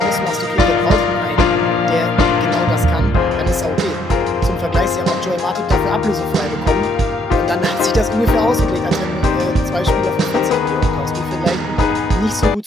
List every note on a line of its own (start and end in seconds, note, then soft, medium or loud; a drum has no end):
0.00 0.23 D#2 medium
0.00 0.25 D#3 medium
0.00 0.29 D#3 medium
0.00 0.28 A#3 medium
0.00 0.29 D#4 medium
0.00 3.11 D#4 medium
0.00 0.23 G4 medium
0.00 0.29 G4 medium
0.00 0.55 A#4 medium
0.00 3.11 A#4 medium
0.00 0.28 C5 medium
0.00 0.28 D5 medium
0.00 0.28 D#5 loud
0.00 0.60 F5 loud
0.26 3.12 A#2 medium
0.26 3.12 F3 medium
0.26 3.12 F5 medium
0.26 open hi-hat medium
0.43 closed hi-hat medium
0.58 0.81 F4 loud
0.58 0.80 D5 loud
0.58 kick loud
0.58 snare loud
0.58 crash medium
0.90 1.13 F4 loud
0.90 1.12 D5 loud
0.90 kick loud
0.90 snare loud
1.38 1.60 A#2 loud
1.38 1.60 F3 loud
1.38 1.61 D4 loud
1.38 1.61 F4 loud
1.38 1.60 D5 loud
1.38 kick loud
1.38 snare loud
2.18 2.40 A#2 loud
2.18 2.40 F3 medium
2.18 2.41 D4 loud
2.18 2.41 F4 loud
2.18 2.40 D5 loud
2.18 kick loud
2.18 snare loud
2.18 crash medium
2.51 snare medium
2.67 high tom medium
2.83 mid tom loud
2.99 floor tom loud
3.15 5.67 F1 medium
3.15 5.67 F2 medium
3.15 5.68 F2 medium
3.15 5.68 F3 medium
3.15 3.83 C4 medium
3.15 5.68 C4 medium
3.15 3.83 F4 medium
3.15 5.68 G#4 medium
3.15 3.83 G#4 medium
3.15 5.68 C5 medium
3.15 3.83 C5 medium
3.15 kick loud
3.15 crash medium
3.31 closed hi-hat soft
3.46 kick medium
3.46 closed hi-hat medium
3.62 closed hi-hat soft
3.78 snare loud
3.78 closed hi-hat medium
3.94 closed hi-hat soft
4.10 4.56 C4 medium
4.10 4.56 F4 medium
4.10 4.56 G#4 medium
4.10 4.56 A#4 medium
4.10 kick medium
4.10 snare soft
4.10 closed hi-hat medium
4.26 closed hi-hat soft
4.42 kick medium
4.42 closed hi-hat medium
4.74 5.09 C4 medium
4.74 5.09 F4 medium
4.74 5.07 G#4 medium
4.74 5.07 C5 medium
4.74 kick medium
4.74 closed hi-hat medium
4.90 closed hi-hat soft
5.06 5.38 D#5 soft
5.06 5.37 C6 medium
5.06 snare medium
5.06 closed hi-hat medium
5.38 5.55 C5 medium
5.38 5.54 G#5 medium
5.38 closed hi-hat medium
5.55 5.86 G#4 soft
5.55 5.85 F5 medium
5.55 closed hi-hat soft
5.70 12.54 D#2 medium
5.70 8.23 D#2 medium
5.70 8.24 D#3 medium
5.70 8.23 D#3 medium
5.70 10.47 A#3 medium
5.70 6.39 D#4 medium
5.70 6.39 F4 medium
5.70 10.47 G4 medium
5.70 6.39 G4 medium
5.70 6.40 A#4 medium
5.70 8.25 F5 medium
5.70 kick medium
5.70 closed hi-hat medium
6.03 closed hi-hat medium
6.19 closed hi-hat soft
6.34 snare loud
6.34 closed hi-hat medium
6.50 closed hi-hat soft
6.66 7.12 D#4 medium
6.66 7.12 F4 medium
6.66 7.13 G4 medium
6.66 7.13 A#4 medium
6.66 kick medium
6.66 closed hi-hat medium
6.83 closed hi-hat medium
6.99 kick medium
6.99 closed hi-hat medium
7.30 7.65 D#4 medium
7.30 7.65 F4 medium
7.30 7.65 G4 medium
7.30 7.65 C5 medium
7.30 kick medium
7.30 closed hi-hat medium
7.48 closed hi-hat soft
7.63 snare medium
7.63 closed hi-hat medium
7.79 8.13 D#4 medium
7.79 8.13 F4 medium
7.79 8.13 G4 medium
7.79 8.14 C5 medium
7.95 kick medium
7.95 closed hi-hat medium
8.12 closed hi-hat soft
8.27 10.48 D#2 medium
8.27 12.54 D#3 medium
8.27 10.48 D#3 medium
8.27 8.96 C4 medium
8.27 8.96 D#4 medium
8.27 8.96 G4 medium
8.27 8.96 A#4 medium
8.27 10.49 D5 medium
8.27 kick loud
8.27 closed hi-hat medium
8.59 kick medium
8.59 closed hi-hat medium
8.75 closed hi-hat soft
8.91 snare loud
8.91 closed hi-hat medium
9.23 9.69 C4 medium
9.23 9.69 D#4 medium
9.23 9.69 G4 medium
9.23 9.69 C5 medium
9.23 kick medium
9.23 closed hi-hat medium
9.40 closed hi-hat medium
9.55 kick medium
9.55 closed hi-hat medium
9.72 closed hi-hat soft
9.86 10.21 C4 medium
9.86 10.21 D#4 medium
9.86 10.21 G4 medium
9.86 10.21 A#4 medium
9.86 kick medium
9.86 closed hi-hat medium
10.03 closed hi-hat soft
10.19 snare medium
10.19 closed hi-hat medium
10.34 10.51 C4 medium
10.34 10.49 D#4 medium
10.34 10.51 G4 medium
10.34 10.51 A#4 medium
10.34 closed hi-hat soft
10.50 12.54 D#2 medium
10.50 12.54 D#3 medium
10.50 11.53 B3 medium
10.50 12.54 B3 medium
10.50 11.53 D#4 medium
10.50 12.54 D#4 medium
10.50 11.53 G#4 medium
10.50 12.54 G#4 medium
10.50 11.54 B4 medium
10.50 closed hi-hat medium
10.67 closed hi-hat soft
10.82 kick medium
10.82 closed hi-hat medium
11.15 closed hi-hat medium
11.31 closed hi-hat soft
11.46 snare loud
11.46 closed hi-hat medium
11.78 12.24 B3 medium
11.78 12.24 D#4 medium
11.78 12.25 G#4 medium
11.78 12.25 B4 medium
11.78 kick medium
11.78 snare soft
11.78 closed hi-hat medium
11.95 closed hi-hat medium
12.10 kick medium
12.10 closed hi-hat medium
12.27 closed hi-hat soft
12.42 12.54 B3 medium
12.42 12.54 D#4 medium
12.42 12.54 G#4 medium
12.42 12.54 D5 loud
12.42 kick medium
12.42 closed hi-hat medium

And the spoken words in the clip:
ausmachst, okay, wir brauchen einen, der genau das kann, dann ist auch okay. Zum Vergleich, sie haben auch Joel Martip dafür ablösefrei bekommen. Und dann hat sich das ungefähr ausgelegt, als wenn du äh, zwei Spieler für 40 Millionen kaufst, die vielleicht nicht so gut